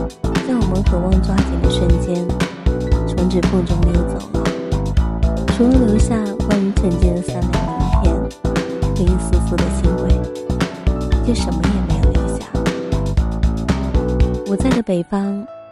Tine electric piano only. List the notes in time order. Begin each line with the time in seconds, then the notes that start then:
0.23 B3 E4 G4 A4
0.29 C4
1.63 D4 F#4 A4 B4
2.66 D4 F#4 A4 B4
3.82 D4 F#4 A4 D5
3.94 C4 E4 G4 B4
4.34 C4 E4 G4 B4
5.23 B4 E5
5.37 G4 C5
5.62 E4 A4
5.74 D4 F#4 A4 B4
6.76 D4 F#4 A4 C5
6.83 D5
7.54 E5 A5
7.68 F#5 B5
7.93 E5 A5
8.05 C4 E4 G4 B4
8.44 C4 E4 G4 B4
9.84 D4 F#4 A4 B4
10.86 D4 F#4 A4 D5
12.03 D4 F#4 A4 B4
12.15 C4 E4 G4 B4
12.54 C4 E4 G4 B4
13.94 D4 F#4 A4 B4